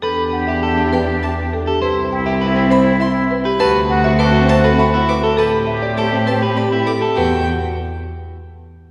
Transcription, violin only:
\new Staff \with { instrumentName = "Violin" } { \time 3/4 \key e \minor \tempo 4 = 101 r4. g''16 r16 a''16 r8. | r4. b''16 r16 c'''16 r8. | a''16 r8. d'''16 r16 a''16 r16 b''16 r16 d'''16 r16 | a''16 r8. d'''16 r16 a''16 r16 b''16 r16 d'''16 r16 |
g''8 r2 r8 | }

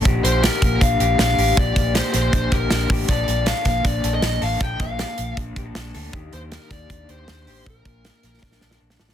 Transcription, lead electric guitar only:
\new Staff \with { instrumentName = "Lead electric guitar" } { \time 4/4 \key bes \major \tempo 4 = 158 r8 c''8 bes'4 f''4 f''4 | d''4 c''8 c''4 bes'4 r8 | d''4 f''4 d''8. ees''8. f''8 | g''8 f''4. r2 |
r8 c''8 bes'8 d''4 c''4. | bes'2. r4 | }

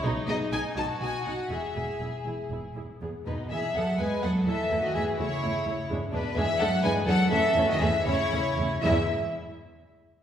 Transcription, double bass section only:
\new Staff \with { instrumentName = "Double bass section" } { \clef bass \time 6/8 \key e \major \tempo 4. = 82 b,,8 b,,8 b,,8 b,,8 b,,8 b,,8 | e,,8 e,,8 e,,8 e,,8 e,,8 e,,8 | e,8 e,8 e,8 e,8 e,8 e,8 | e,8 e,8 e,8 e,8 e,8 e,8 |
e,8 e,8 e,8 e,8 e,8 e,8 | e,8 e,8 e,8 e,8 e,8 e,8 | e,8 r2 r8 | }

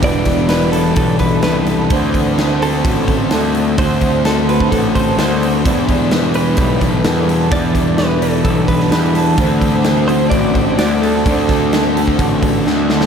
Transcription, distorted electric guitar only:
\new Staff \with { instrumentName = "Distorted electric guitar" } { \clef bass \time 4/4 \key d \mixolydian \tempo 4 = 128 <e, b, e>1 | <d a d'>1 | <d a d'>1 | <e, b, e>1 |
<e, b, e>1 | <d a d'>1 | <d a d'>1 | }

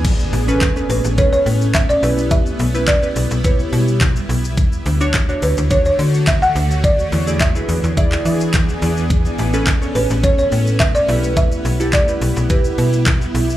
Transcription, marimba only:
\new Staff \with { instrumentName = "Marimba" } { \time 4/4 \key a \major \tempo 4 = 106 r4. b'8 cis''16 cis''8. e''16 d''8. | e''4 d''4 b'4 r4 | r4. b'8 cis''16 cis''8. e''16 fis''8. | d''4 e''4 e''4 r4 |
r4. b'8 cis''16 cis''8. e''16 d''8. | e''4 d''4 b'4 r4 | }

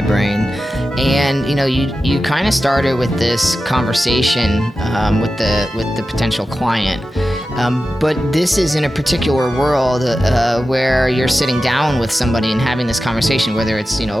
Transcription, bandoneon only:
\new Staff \with { instrumentName = "Bandoneon" } { \time 3/4 \key a \minor \tempo 4 = 178 <fis'' b''>8 <fis'' a''>4 <b' dis''>4 <b' e''>8~ | <b' e''>8 <b' d''>4 <c'' e''>8 <d'' f''>8 <e'' gis''>8 | <f'' b''>8 <f'' a''>8 <c'' f''>8 <c'' e''>4. | <d'' f''>8 <c'' e''>4 <b' d''>4 <f'' a''>8 |
<e'' b''>8 <f'' a''>4 <a'' c'''>8 <gis'' b''>4 | <e'' a''>2 r8 <a' c''>8 | \key a \major <a' cis''>8 <b' d''>8 <cis'' e''>16 <b' d''>16 <a' cis''>8 <e' a'>16 <gis' b'>16 <fis' a'>8 | <a' cis''>8. <gis' b'>16 <fis' a'>4. <e' a'>8~ |
<e' a'>4 <a' d''>8 <d'' fis''>8 <a' e''>8 <b' d''>8 | <gis' cis''>8 <gis' b'>2 <a' cis''>8~ | <a' cis''>4 <cis'' fis''>8 <fis'' a''>8 <cis'' gis''>8 <d'' fis''>8 | <b' e''>8 <b' d''>2 <e' b'>8~ |
<e' b'>8 <a' cis''>4 <b' d''>4 <cis'' e''>8 | <e' a'>2~ <e' a'>8 <gis' b'>8 | }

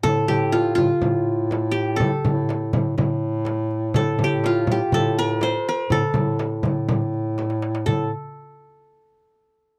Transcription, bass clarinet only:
\new Staff \with { instrumentName = "Bass clarinet" } { \clef bass \time 4/4 \tempo 4 = 123 a,8 a,4 a,16 r16 a,2 | a,16 r16 a,4 a,8 a,2 | a,8 a,4 a,16 r16 a,4. r8 | a,16 r16 a,4 a,8 a,2 |
a,8 r2. r8 | }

